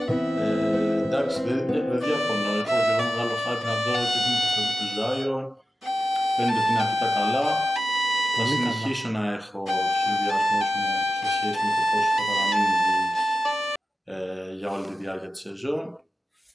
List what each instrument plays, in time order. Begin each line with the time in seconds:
0.01 fiddle F#5
0.08 steel-string acoustic guitar C3 E3 B3 C4 E4, fiddle E5
0.42 steel-string acoustic guitar C4
0.73 steel-string acoustic guitar B3
1.04 steel-string acoustic guitar E3
1.36 steel-string acoustic guitar C4
1.69 steel-string acoustic guitar B3
2.02 fiddle D5
2.67 fiddle E5
2.99 fiddle D5
3.63 fiddle D5
3.95 fiddle F#5
5.83 fiddle G5
6.48 fiddle A5
6.79 fiddle G5
7.43 fiddle G5
7.76 fiddle B5
9.66 fiddle G5
10.30 fiddle A5
10.61 fiddle G5
11.24 fiddle G5
11.56 fiddle A5
12.18 fiddle B5
12.52 fiddle A5
13.15 fiddle A5
13.45 fiddle D5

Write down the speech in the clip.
Ε, εντάξει, δεν, δια- δεν διαφωνώ. Έχω και εγώ μεγάλο hype να δω και την επιστροφή του Zion. Φαίνεται ότι είναι αρκετά καλά. Θα Πολύ καλά. συνεχίσω να έχω τους ενδιασμούς μου σε σχέση με το πόσο θα παραμείνει υγιής ε, για όλη τη διάρκεια της σεζόν.